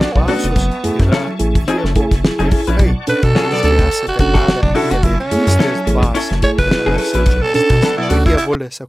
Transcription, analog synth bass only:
0.01 B1
0.16 B1
0.44 F1
0.56 F#1
0.84 F#2
1.00 F#2
1.40 A1
1.84 F#1
2.11 F#1
2.24 F#1
2.39 F#1
2.68 A#1
2.80 B1
3.08 B2
3.23 B2
3.64 D2
4.07 F#1
4.19 F#1
4.48 F#1
4.63 F#1
4.91 F1
5.03 F#1
5.31 F#2
5.47 F#2
5.87 A1
6.31 F#1
6.59 F#1
6.71 F#1
6.87 F#1
7.15 A#1
7.27 B1
7.55 B2
7.70 B2
8.11 D2

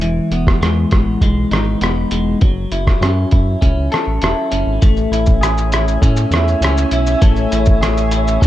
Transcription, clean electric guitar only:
Already playing: G#3 E4
0.02 E3
0.32 B3
0.62 G#3
0.92 B3
1.22 G#3
1.52 D#4
1.82 B3
2.12 G#3
2.42 F#3
2.72 E4
3.02 C#4
3.32 E4
3.61 C#4
3.92 A4
4.23 E4
4.51 C#4
4.82 A3
5.12 E4
5.41 G#4
5.72 E4
6.02 C#4
6.33 E4
6.63 C#4
6.93 E4
7.21 A3
7.51 E4
7.81 G#4
8.12 E4
8.41 C#4

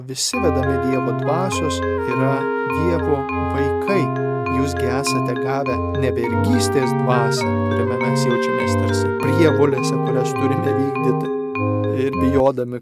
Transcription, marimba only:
0.33 C4
0.63 G#4
0.93 C4
1.22 G#4
1.52 C4
1.83 G#4
2.11 C4
2.41 G#4
2.70 C4
2.99 G#4
3.29 C4
3.58 G#4
3.88 C4
4.16 G#4
4.46 C4
4.77 G#4
5.07 C4
5.36 G#4
5.66 C4
5.95 G#4
6.24 A#3
6.53 G4
6.82 A#3
7.12 G4
7.41 A#3
7.71 G4
8.01 A#3
8.31 G4
8.60 A#3
8.89 G4
9.20 C4
9.48 G#4
9.78 C4
10.07 G#4
10.36 C4
10.66 G#4
10.96 C4
11.25 G#4
11.55 C4
11.84 G#4
12.13 C4

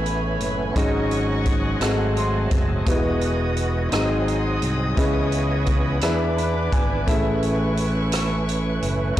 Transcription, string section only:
Already playing: C#5 G#5 B5
0.75 D#5 F#5 C#6
1.82 A5 C6
2.86 F#5 D#6
3.91 F#5 C6 D#6
4.96 E4 B5 C#6
6.01 G#5 D6
7.06 C#6

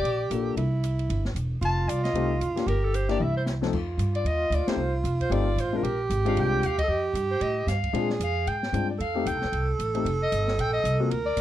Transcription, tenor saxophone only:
Already playing: G4
0.57 E4
1.62 F4
2.67 G4
3.20 E4
3.72 F4
5.84 G4
6.83 A4
6.89 G4
7.94 G#4
8.99 A4
11.11 A#4

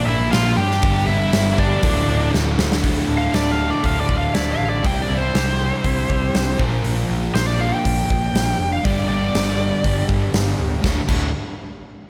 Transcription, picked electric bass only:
0.08 A#1
0.33 A#1
0.57 G2
0.82 G1
1.08 G1
1.33 G1
1.83 D1
2.07 D1
2.34 D1
2.59 D1
2.84 D1
3.09 D1
3.34 D1
3.83 D1
4.09 D1
4.36 D1
4.60 A1
4.85 C2
5.10 C2
5.34 C2
5.84 C2
6.10 C2
6.35 C2
6.60 A#1
6.84 A#1
7.09 A#1
7.35 A#1
7.85 A#1
8.11 A#1
8.34 A#1
8.59 F1
8.85 G1
9.09 G1
9.35 G1
9.84 G1
10.08 G1
10.34 G1
10.60 D1
10.84 D1
11.08 D1

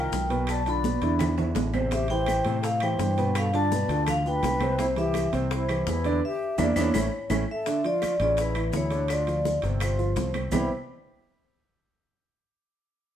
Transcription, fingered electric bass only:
0.12 B1
1.02 E2
1.55 A1
2.45 A2
2.99 G2
3.88 D2
4.43 C2
5.33 C2
5.87 E2
6.58 E2
6.76 E2
6.94 A1
7.30 A1
8.20 A1
8.73 D2
9.63 G1
10.16 C2
10.52 C2

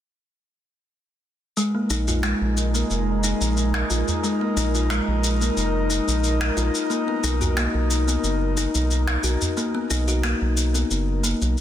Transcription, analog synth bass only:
1.90 A#1
2.41 A#1
2.90 F1
3.41 A#1
3.90 A#1
4.56 A#1
5.08 A#1
5.57 F1
6.08 A#1
6.57 A#1
7.24 B1
7.74 B1
8.23 F#1
8.75 B1
9.23 B1
9.91 B1
10.41 B1
10.91 F#1
11.41 B1

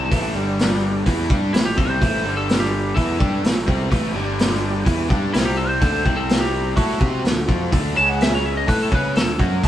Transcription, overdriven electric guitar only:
Already playing: C3 G3 C4
0.10 A2 E3 A3
0.35 G2 D3 G3
1.06 E3 B3 E4
1.29 G3 D4 G4
1.54 A2 E3
1.76 C3 G3 C4
2.00 A2 E3 A3
2.24 G2 D3 G3
2.95 E3 B3 E4
3.19 G3 D4 G4
3.43 A2 E3
3.67 C3 G3 C4
3.90 A2 E3 A3
4.14 G2 D3 G3
4.85 E3 B3 E4
5.08 G3 D4 G4
5.33 C3 G3 C4
5.81 D3 A3 D4
6.05 C3 G3 C4
6.76 A3 E4 A4
7.00 C4 G4 C5
7.24 D3 A3
7.48 F3 C4 F4
7.72 D3 A3 D4
7.95 C#3 G#3 C#4
8.66 A3 E4 A4
8.91 C#4 G#4 C#5
9.15 D#3 A#3
9.39 F#3 C#4 F#4
9.63 A2 E3 A3

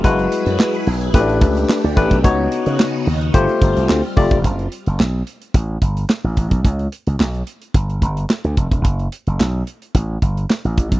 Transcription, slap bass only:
0.04 F#1
0.46 F#2
0.87 B1
1.14 A1
1.42 C#2
1.84 D2
1.97 A1
2.11 B1
2.24 C#2
2.66 C#3
3.07 D#2
3.34 G1
3.62 G1
3.77 C2
3.89 D2
4.17 F1
4.31 E1
4.44 F#1
4.87 F#1
5.00 B1
5.54 A1
5.82 G1
6.24 A1
6.37 A1
6.51 B1
6.65 C#2
7.07 C#2
7.20 B1
7.74 G1
8.02 G1
8.44 D2
8.57 F1
8.71 E1
8.85 F#1
9.27 F#1
9.40 B1
9.95 A1
10.22 G1
10.65 A1
10.78 A1
10.92 B1

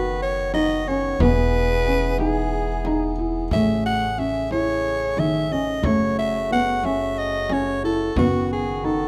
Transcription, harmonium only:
Already playing: D#3 B3 F#4
1.19 E3 B3 G#4
3.50 C#3 A3
5.84 F#4
8.16 D#3 B3

